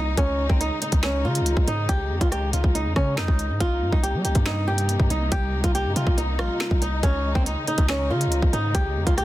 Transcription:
0.00 0.16 C2 loud
0.00 0.14 C3 medium
0.00 0.14 G3 medium
0.00 0.14 A#3 medium
0.00 0.16 D#4 medium
0.00 3.56 D#4 medium
0.17 0.48 C#2 loud
0.17 3.57 C#3 medium
0.17 3.57 D#3 medium
0.17 3.57 G#3 medium
0.17 0.48 C#4 loud
0.17 kick loud
0.17 closed hi-hat medium
0.50 0.70 C#2 loud
0.50 0.60 C4 medium
0.50 kick loud
0.61 0.81 D#4 medium
0.61 closed hi-hat medium
0.82 1.02 D#4 medium
0.82 closed hi-hat medium
0.92 1.26 C#2 loud
0.92 kick loud
0.92 closed hi-hat medium
1.03 1.24 C#4 medium
1.03 finger snap loud
1.03 snare loud
1.25 1.42 C#3 loud
1.25 1.65 F4 medium
1.35 closed hi-hat medium
1.41 1.56 C#2 loud
1.46 closed hi-hat medium
1.57 1.67 C#2 loud
1.57 kick loud
1.67 1.88 G#2 loud
1.67 1.88 D#4 medium
1.67 closed hi-hat medium
1.89 2.12 C#2 loud
1.89 2.19 G4 loud
1.89 kick loud
1.89 closed hi-hat medium
2.10 2.21 F2 loud
2.21 2.52 C#2 loud
2.21 2.31 F4 medium
2.21 kick loud
2.21 closed hi-hat medium
2.32 2.52 G4 medium
2.32 cross-stick medium
2.32 closed hi-hat medium
2.53 2.63 C#2 loud
2.53 2.74 F4 medium
2.53 closed hi-hat medium
2.64 2.87 C#2 loud
2.64 kick loud
2.75 2.95 D#4 medium
2.75 closed hi-hat medium
2.85 2.96 F2 loud
2.96 3.19 C#3 loud
2.96 3.16 C#4 medium
2.96 kick loud
2.96 cross-stick medium
3.17 3.28 F2 loud
3.17 3.58 D#4 medium
3.17 finger snap medium
3.17 snare loud
3.28 3.51 C#2 loud
3.28 kick loud
3.39 closed hi-hat medium
3.50 3.60 G#2 loud
3.60 3.83 C2 loud
3.60 7.00 C3 medium
3.60 7.00 G3 medium
3.60 7.00 A#3 medium
3.60 9.24 D#4 medium
3.60 3.91 F4 loud
3.60 kick loud
3.60 closed hi-hat medium
3.82 3.92 G2 loud
3.92 4.15 C2 loud
3.92 4.03 D#4 medium
3.92 kick loud
4.03 4.23 G4 medium
4.03 closed hi-hat medium
4.14 4.26 G3 loud
4.25 4.35 C2 loud
4.25 4.45 G4 medium
4.25 closed hi-hat medium
4.35 4.97 G2 loud
4.35 kick loud
4.35 closed hi-hat medium
4.46 4.66 D#4 medium
4.46 finger snap loud
4.46 snare loud
4.68 5.08 G4 medium
4.78 closed hi-hat medium
4.89 closed hi-hat medium
5.00 5.10 G2 loud
5.00 kick loud
5.10 5.31 C2 loud
5.10 5.31 D#4 medium
5.10 closed hi-hat medium
5.32 5.55 C2 loud
5.32 5.62 G4 loud
5.32 kick loud
5.32 closed hi-hat loud
5.53 5.63 C#2 loud
5.64 5.87 C2 loud
5.64 5.74 F4 medium
5.64 kick loud
5.64 closed hi-hat medium
5.75 5.95 G4 medium
5.75 closed hi-hat medium
5.85 5.95 G2 loud
5.96 6.06 C3 loud
5.96 6.16 F4 medium
5.96 closed hi-hat medium
6.07 6.40 C2 loud
6.07 kick loud
6.17 6.38 D#4 medium
6.17 closed hi-hat medium
6.39 6.49 A#1 loud
6.39 6.79 F4 medium
6.39 cross-stick loud
6.60 finger snap medium
6.60 snare loud
6.71 7.02 C2 loud
6.71 kick loud
6.82 7.02 D#4 medium
6.82 closed hi-hat medium
7.03 7.34 C#2 loud
7.03 9.24 C#3 medium
7.03 9.24 D#3 medium
7.03 9.24 G#3 medium
7.03 7.33 C#4 loud
7.03 kick loud
7.03 closed hi-hat medium
7.35 7.56 C#2 loud
7.35 7.45 C4 medium
7.35 kick loud
7.46 7.66 D#4 medium
7.46 closed hi-hat medium
7.67 7.88 D#4 medium
7.67 closed hi-hat medium
7.78 8.12 C#2 loud
7.78 kick medium
7.78 closed hi-hat medium
7.88 8.09 C#4 medium
7.88 finger snap loud
7.88 snare loud
8.10 8.28 C#3 medium
8.10 8.51 F4 medium
8.21 closed hi-hat medium
8.26 8.42 C#2 loud
8.32 closed hi-hat medium
8.42 8.53 C#2 loud
8.42 kick loud
8.53 8.74 G#2 loud
8.53 8.73 D#4 medium
8.53 closed hi-hat medium
8.75 8.97 C#2 loud
8.75 9.05 G4 loud
8.75 kick loud
8.75 closed hi-hat medium
8.96 9.06 F2 loud
9.07 9.24 C#2 loud
9.07 9.17 F4 medium
9.07 kick loud
9.07 closed hi-hat medium
9.17 9.24 G4 medium
9.17 cross-stick medium
9.17 closed hi-hat medium

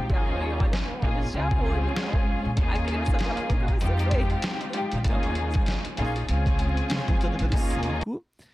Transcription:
0.09 0.60 D#2 loud
0.09 0.83 A#3 medium
0.09 0.83 C#4 medium
0.09 0.83 D#4 medium
0.09 0.83 F4 medium
0.09 0.83 G#4 loud
0.09 kick loud
0.60 kick medium
0.73 snare loud
1.02 1.28 A#1 medium
1.02 1.31 A#3 medium
1.02 1.32 C#4 medium
1.02 1.32 D#4 medium
1.02 1.32 F4 medium
1.02 1.32 G#4 loud
1.02 kick medium
1.34 1.84 C#2 loud
1.34 2.49 G#3 loud
1.34 2.50 C4 loud
1.34 2.50 C#4 medium
1.34 2.50 F4 medium
1.34 2.50 G#4 loud
1.51 kick loud
1.96 snare loud
2.13 kick loud
2.45 2.55 A#1 medium
2.57 3.08 D#2 loud
2.57 3.73 A#3 loud
2.57 3.73 C#4 medium
2.57 3.73 D#4 medium
2.57 3.74 F4 medium
2.57 3.74 G#4 loud
2.57 kick loud
2.57 closed hi-hat medium
2.75 closed hi-hat soft
2.88 closed hi-hat medium
3.06 kick medium
3.06 closed hi-hat soft
3.19 snare loud
3.19 closed hi-hat medium
3.37 closed hi-hat medium
3.50 3.75 A#1 medium
3.50 kick medium
3.50 closed hi-hat medium
3.68 kick medium
3.68 closed hi-hat soft
3.80 4.32 F2 loud
3.80 4.67 G#3 loud
3.80 4.68 C4 medium
3.80 4.68 D#4 medium
3.80 4.68 F4 medium
3.80 4.68 G4 loud
3.80 closed hi-hat medium
3.99 closed hi-hat medium
4.11 kick loud
4.11 closed hi-hat medium
4.30 closed hi-hat soft
4.42 snare loud
4.42 closed hi-hat loud
4.61 closed hi-hat medium
4.73 5.03 G#3 medium
4.73 5.03 C4 medium
4.73 5.03 D#4 medium
4.73 5.03 F4 medium
4.73 5.03 G4 medium
4.73 closed hi-hat medium
4.92 5.03 A#1 medium
4.92 closed hi-hat medium
5.04 5.55 D#2 loud
5.04 5.77 A#3 medium
5.04 5.78 C#4 medium
5.04 5.78 D#4 medium
5.04 5.78 F4 medium
5.04 5.78 G#4 loud
5.04 kick loud
5.04 closed hi-hat medium
5.23 closed hi-hat soft
5.35 closed hi-hat medium
5.54 kick medium
5.54 closed hi-hat medium
5.66 snare loud
5.66 closed hi-hat medium
5.85 closed hi-hat medium
5.97 6.23 A#1 medium
5.97 6.26 A#3 medium
5.97 6.27 C#4 medium
5.97 6.27 D#4 medium
5.97 6.27 F4 medium
5.97 6.27 G#4 loud
5.97 closed hi-hat medium
6.16 closed hi-hat soft
6.29 6.79 C#2 loud
6.29 7.44 G#3 loud
6.29 7.44 C4 loud
6.29 7.45 C#4 medium
6.29 7.45 F4 medium
6.29 7.45 G#4 loud
6.29 closed hi-hat medium
6.46 kick loud
6.46 closed hi-hat medium
6.59 closed hi-hat medium
6.77 closed hi-hat soft
6.90 snare loud
6.90 closed hi-hat loud
7.08 kick medium
7.08 closed hi-hat soft
7.21 closed hi-hat medium
7.39 7.50 A#1 medium
7.39 closed hi-hat medium
7.52 8.03 D#2 loud
7.52 8.04 A#3 loud
7.52 8.04 C#4 medium
7.52 8.04 D#4 medium
7.52 8.04 F4 loud
7.52 8.04 G#4 loud
7.52 kick loud
7.52 closed hi-hat medium
7.70 closed hi-hat soft
7.83 closed hi-hat medium

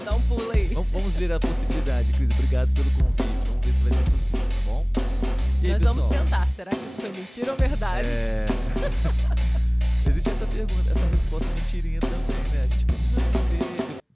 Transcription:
0.10 0.33 A#1 loud
0.10 open hi-hat medium
0.37 snare soft
0.54 1.89 F1 loud
0.54 kick loud
0.54 open hi-hat medium
0.99 open hi-hat medium
1.42 snare loud
1.42 open hi-hat medium
1.70 snare soft
1.86 2.96 C2 medium
1.86 open hi-hat medium
2.13 closed hi-hat soft
2.30 open hi-hat medium
2.76 open hi-hat medium
3.00 3.65 F1 loud
3.00 kick medium
3.18 snare loud
3.18 open hi-hat medium
3.45 closed hi-hat soft
3.63 4.03 C2 loud
3.63 open hi-hat medium
3.91 snare soft
4.06 5.41 F1 loud
4.06 kick loud
4.06 open hi-hat medium
4.34 snare soft
4.50 open hi-hat medium
4.95 snare loud
4.95 open hi-hat medium
5.22 snare medium
5.38 6.49 C2 medium
5.38 open hi-hat medium
5.65 closed hi-hat soft
5.83 kick loud
5.83 open hi-hat medium
6.11 snare medium
6.27 open hi-hat medium
6.71 snare loud
6.71 open hi-hat medium
6.98 snare soft
7.14 open hi-hat medium
7.42 snare soft
7.59 8.95 D#1 loud
7.59 kick loud
7.59 open hi-hat medium
8.03 open hi-hat medium
8.47 snare loud
8.47 open hi-hat medium
8.76 snare medium
8.92 10.02 A#1 medium
8.92 open hi-hat medium
9.19 closed hi-hat soft
9.37 open hi-hat medium
9.81 open hi-hat medium
10.06 10.71 D#1 loud
10.06 kick medium
10.25 snare loud
10.25 open hi-hat medium
10.51 closed hi-hat soft
10.69 11.09 A#1 loud
10.69 open hi-hat medium
10.96 snare soft
11.13 12.47 D#1 loud
11.13 kick medium
11.13 open hi-hat medium
11.41 snare soft
11.57 open hi-hat medium
12.01 snare loud
12.01 open hi-hat medium
12.29 snare soft
12.45 13.55 A#1 medium
12.45 open hi-hat medium
12.71 closed hi-hat soft
12.89 kick loud
12.89 open hi-hat medium
13.17 snare medium
13.33 snare medium
13.33 open hi-hat medium
13.60 snare loud
13.60 open hi-hat medium
13.78 snare loud
13.78 open hi-hat medium

